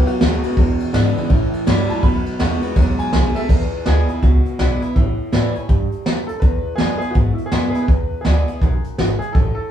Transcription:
Already playing: F#2 B2 F#3
0.02 F4
0.07 F#4, ride
0.20 D#2 B2 D#3 G#3 A3 B3 F#4, snare, ride
0.43 B2 G#3 B3 F#4, muted upright bass stroke, ride
0.57 E2 B2, kick, ride
0.80 muted upright bass stroke, ride
0.93 E2 G#2 C#3 D3 G#3 B3 E4, snare, ride
1.16 E2 C#3, muted upright bass stroke, ride
1.29 A2 E3, kick, ride
1.53 muted upright bass stroke, ride
1.66 G2 A2 E3 F#3 G3 C#4 E4, snare, ride
1.89 A2 F#3 A5, muted upright bass stroke, ride
2.03 F#2 B2 F#3 B5, kick, ride
2.26 muted upright bass stroke, ride
2.39 E2 B2 D#3 G#3 A3 B3 F#4 F#5, snare, ride
2.62 B2 G#3 B3 F#4, muted upright bass stroke, ride
2.76 D#2 G#2 B2 F#3, kick, ride
2.99 G#5, muted upright bass stroke, ride
3.13 B1 F#2 B2 G#3, snare, ride
3.35 B2 G#3 A4 E5, ride
3.49 E2 B4, kick, crash
3.73 muted upright bass stroke
3.86 D2 D3 G#3 B3 E4 G#4, snare, closed hi-hat
4.08 B3 E4, closed hi-hat
4.22 C#2 B2 F#4, kick, closed hi-hat
4.45 closed hi-hat
4.59 B1 D3 G#3 B3 E4, snare, closed hi-hat
4.82 B3 E4, closed hi-hat
4.95 A1 A2 E4, kick, closed hi-hat
5.19 muted upright bass stroke
5.32 A2 E3 G3 C#4 E4, snare, closed hi-hat
5.55 C#4 E4, muted upright bass stroke, closed hi-hat
5.69 G2, kick, closed hi-hat
5.92 muted upright bass stroke, closed hi-hat
6.06 F#2, snare, closed hi-hat
6.27 A4, muted upright bass stroke, closed hi-hat
6.40 E2 B4, kick, closed hi-hat
6.66 muted upright bass stroke
6.76 D3 G#3 B3 G#4, snare, closed hi-hat
6.80 F#2 E4
6.98 E4 G#4, closed hi-hat
7.03 B3, muted upright bass stroke
7.11 F#4
7.15 G#2 B2, kick, closed hi-hat
7.33 E4
7.38 muted upright bass stroke, closed hi-hat
7.46 G#4
7.52 F#2 D3 G#3 B3 E4, snare, closed hi-hat
7.70 G#4
7.75 B3 E4, muted upright bass stroke, closed hi-hat
7.82 B4
7.88 E2, kick, closed hi-hat
8.11 muted upright bass stroke
8.21 G#4, snare, closed hi-hat
8.25 D2 D3 G#3 B3 E4
8.48 B3 E4, closed hi-hat
8.61 B1 F#2, kick, closed hi-hat
8.84 muted upright bass stroke, closed hi-hat
8.98 G#1 G#2, snare, closed hi-hat
9.19 G#4, muted upright bass stroke, closed hi-hat
9.33 A1 A2 A4, kick, closed hi-hat
9.55 A4
9.59 muted upright bass stroke

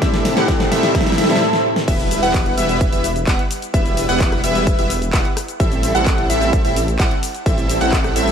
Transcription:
Already playing: C3 A3 C4 E4 G4, riser
0.00 A2 G3 A3 C4 E4 G4 A4 E5, kick, snare, closed hi-hat
0.14 snare, closed hi-hat
0.25 snare, open hi-hat
0.36 A2 G3 A3 C4 E4 G4 A4 F#5, snare, closed hi-hat
0.48 kick, snare, closed hi-hat
0.60 snare, closed hi-hat
0.71 G3 C4 E4 A4 E5, snare, open hi-hat
0.83 snare, closed hi-hat
0.95 kick, snare, closed hi-hat, swell
1.01 snare
1.06 G3 C4 E4 A4 E5, snare, open hi-hat
1.12 snare
1.18 G3 C4 E4 A4 E5, snare, open hi-hat
1.24 snare
1.29 A2 A3 C4 E4 A4, snare, closed hi-hat
1.36 snare
1.41 snare
1.53 snare
1.76 snare
1.88 E1 G3 B3 E4 B4 E5, kick, closed hi-hat, crash, impact, shaker
2.00 closed hi-hat, shaker
2.11 open hi-hat, shaker
2.23 E1 G3 B3 E4 B4 F#5, closed hi-hat, shaker
2.34 kick, clap, closed hi-hat, shaker
2.46 closed hi-hat
2.58 E1 G3 B3 E4 B4 E5, open hi-hat, shaker
2.69 closed hi-hat, shaker
2.81 kick, closed hi-hat, shaker
2.92 E1 G3 B3 E4 B4 E5, open hi-hat, shaker
3.04 open hi-hat, shaker
3.16 closed hi-hat, shaker
3.27 E1 G3 B3 E4 B4 F#5, kick, clap, closed hi-hat, shaker
3.39 closed hi-hat
3.51 open hi-hat, shaker
3.62 closed hi-hat, shaker
3.74 E1 G3 B3 E4 B4 E5, kick, closed hi-hat, shaker
3.86 closed hi-hat, shaker
3.97 open hi-hat, shaker
4.09 E1 G3 B3 E4 B4 F#5, closed hi-hat, shaker
4.20 kick, clap, closed hi-hat, shaker
4.32 cross-stick, closed hi-hat
4.44 E1 G3 B3 E4 B4 E5, open hi-hat, shaker
4.55 closed hi-hat, shaker
4.67 kick, closed hi-hat, shaker
4.79 E1 G3 B3 E4 B4 E5, open hi-hat, shaker
4.90 open hi-hat, shaker
5.02 closed hi-hat, shaker
5.13 E1 G3 B3 E4 B4 F#5, kick, clap, closed hi-hat, shaker
5.25 closed hi-hat
5.37 cross-stick, open hi-hat, shaker
5.48 closed hi-hat, shaker
5.60 A1 G3 C4 E4 A4 E5, kick, closed hi-hat, shaker
5.72 closed hi-hat, shaker
5.83 open hi-hat, shaker
5.95 A1 G3 C4 E4 A4 F#5, closed hi-hat, shaker
6.06 kick, clap, closed hi-hat, shaker
6.18 closed hi-hat
6.30 A1 G3 C4 E4 A4 E5, open hi-hat, shaker
6.41 closed hi-hat, shaker
6.53 kick, closed hi-hat, shaker
6.65 A1 G3 C4 E4 A4 E5, open hi-hat, shaker
6.76 open hi-hat, shaker
6.88 closed hi-hat, shaker
7.00 A1 G3 C4 E4 A4 F#5, kick, clap, closed hi-hat, shaker
7.11 closed hi-hat
7.23 open hi-hat, shaker
7.35 closed hi-hat, shaker
7.46 A1 G3 C4 E4 A4 E5, kick, closed hi-hat, shaker
7.58 closed hi-hat, shaker
7.69 open hi-hat, shaker
7.81 A1 G3 C4 E4 A4 F#5, closed hi-hat, shaker
7.93 kick, clap, closed hi-hat, shaker
8.04 cross-stick, closed hi-hat, shaker
8.16 A1 G3 C4 E4 A4 E5, open hi-hat, shaker
8.28 closed hi-hat, shaker

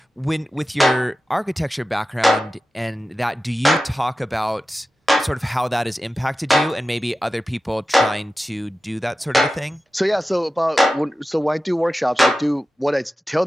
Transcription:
0.81 clap
2.24 clap
3.66 clap
5.09 clap
6.51 clap
7.95 clap
9.36 clap
10.78 clap
12.20 clap

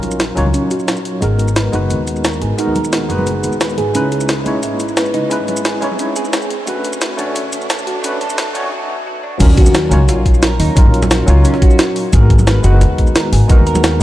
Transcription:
Already playing: A#1 F#3 C#4 D#4 F4 A#4 C#5, riser
0.03 closed hi-hat, high conga, shaker
0.12 shaker
0.20 F#4, snare, closed hi-hat, shaker
0.35 C#2 F#3 C#4 D#4 F4 C#5, closed hi-hat, shaker
0.46 high conga
0.54 C#4, closed hi-hat, shaker
0.71 F#4, closed hi-hat, shaker
0.80 shaker
0.88 snare, closed hi-hat, shaker
0.97 shaker
1.05 closed hi-hat
1.21 G#1 G#3 B3 D#4 F#4 G#4 A#4, closed hi-hat, shaker
1.39 closed hi-hat, shaker
1.48 shaker
1.56 B4, snare, closed hi-hat, shaker
1.72 F#1 G#3 B3 D#4 F#4 B4, closed hi-hat, shaker
1.90 D#2, closed hi-hat, shaker
2.08 closed hi-hat, shaker
2.16 shaker
2.25 A#4, snare, closed hi-hat, shaker
2.33 shaker
2.41 G#1 G#4, closed hi-hat
2.57 G#3 B3 D#4 F#4 A#4, closed hi-hat, shaker
2.67 D#2
2.75 A#4, closed hi-hat, high conga, shaker
2.85 shaker
2.93 snare, closed hi-hat, shaker
3.08 F#1 G#3 B3 D#4 F#4 B4, closed hi-hat, shaker
3.18 high conga
3.27 G#4, closed hi-hat, shaker
3.43 D#2, closed hi-hat, shaker
3.53 shaker
3.61 B4, snare, closed hi-hat, shaker
3.70 shaker
3.78 G#1 G#4, closed hi-hat
3.93 C#2 G#3 C#4 D#4 E4 B4, closed hi-hat, shaker
4.12 G#4, closed hi-hat, shaker
4.21 shaker
4.29 snare, closed hi-hat, shaker
4.44 B1 G#3 C#4 D#4 E4 C#5, closed hi-hat, shaker
4.63 G#1 E4, closed hi-hat, shaker
4.80 closed hi-hat, shaker
4.89 shaker
4.97 B4, snare, closed hi-hat, shaker
5.06 shaker
5.14 C#2 D#4, closed hi-hat
5.29 G#3 C#4 D#4 E4 B4, closed hi-hat, shaker
5.40 G#1
5.48 closed hi-hat, high conga, shaker
5.57 shaker
5.65 G#4, snare, closed hi-hat, shaker
5.81 B1 G#3 C#4 D#4 E4 C#5, closed hi-hat, shaker
5.91 high conga
5.99 C#4, closed hi-hat, shaker
6.16 G#4, closed hi-hat, shaker
6.25 shaker
6.33 snare, closed hi-hat, shaker
6.42 shaker
6.50 closed hi-hat
6.66 B1 A3 C#4 D4 F#4 B4, closed hi-hat, shaker
6.85 closed hi-hat, shaker
6.93 shaker
7.02 B4, snare, closed hi-hat, shaker
7.17 A1 A3 C#4 D4 F#4 C#5, closed hi-hat, shaker
7.36 F#1, closed hi-hat, shaker
7.53 closed hi-hat, shaker
7.62 shaker
7.70 A4, snare, closed hi-hat, shaker
7.79 shaker
7.87 B1 F#4, closed hi-hat
8.02 A3 C#4 D4 F#4 B4, closed hi-hat, shaker
8.13 F#1
8.21 A4, closed hi-hat, high conga, shaker
8.30 shaker
8.38 snare, closed hi-hat, shaker
8.53 A1 A3 C#4 D4 F#4 C#5, closed hi-hat, shaker
8.63 high conga
8.72 F#4
9.06 F#4
9.23 D4
9.39 D#2 F#3 C#4 D#4 F4 A#4, kick, closed hi-hat, crash, high conga, shaker
9.57 F#4, kick, closed hi-hat
9.66 high conga, shaker
9.75 snare, closed hi-hat, shaker
9.90 C#2 F#3 C#4 D#4 F4 C#5, closed hi-hat, shaker
10.08 A#1 F4, snare, closed hi-hat, shaker
10.26 kick, closed hi-hat
10.34 shaker
10.43 A#4, snare, closed hi-hat, shaker
10.60 D#2 D#4, open hi-hat
10.75 F#3 C#4 D#4 F4 A#4, kick, closed hi-hat, high conga, shaker
10.85 A#1
10.94 closed hi-hat
11.02 snare, high conga, shaker
11.11 F#4, snare, closed hi-hat, shaker
11.26 C#2 F#3 C#4 D#4 F4 C#5, closed hi-hat, shaker
11.45 C#4, closed hi-hat, shaker
11.54 snare
11.62 F#4, kick, closed hi-hat
11.71 shaker
11.79 snare, closed hi-hat, shaker
11.96 open hi-hat
12.12 G#1 G#3 B3 D#4 F#4 G#4 A#4, kick, closed hi-hat, high conga, shaker
12.30 kick, closed hi-hat
12.39 high conga, shaker
12.47 B4, snare, closed hi-hat, shaker
12.63 F#1 G#3 B3 D#4 F#4 B4, closed hi-hat, shaker
12.81 D#2, snare, closed hi-hat, shaker
12.98 kick, closed hi-hat
13.07 shaker
13.15 A#4, snare, closed hi-hat, shaker
13.32 G#1 G#4, open hi-hat
13.48 G#3 B3 D#4 F#4 A#4, kick, closed hi-hat, high conga, shaker
13.58 D#2
13.67 A#4, closed hi-hat, shaker
13.75 snare, high conga, shaker
13.84 snare, closed hi-hat, shaker
13.99 G#3

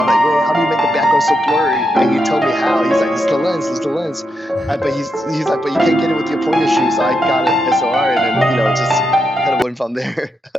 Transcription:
Already playing: G2 G3 A3 A#3 C4 D4 F4 G4 D5 F5 A5 C6 D6
0.08 A#5
0.32 D5
0.55 F5
0.79 A5
1.03 A#5
1.28 G5
1.48 A5
1.73 G#5
1.95 A2 G3 A3 C#4 F4 G5
2.18 F5
2.42 D#5
2.67 C5
2.91 C#5
4.50 C#5
4.82 C5
5.13 A4
5.46 G4
5.75 D2 A2 E5
5.79 C4 F4 F5
6.53 G#5
6.77 A5
7.01 C5
7.22 F5
7.47 A5
7.72 G5
7.94 F#5
8.17 F5
8.34 C3 D4 G4
8.41 D#5
8.66 F5
8.90 A5
9.13 G5
9.37 F5

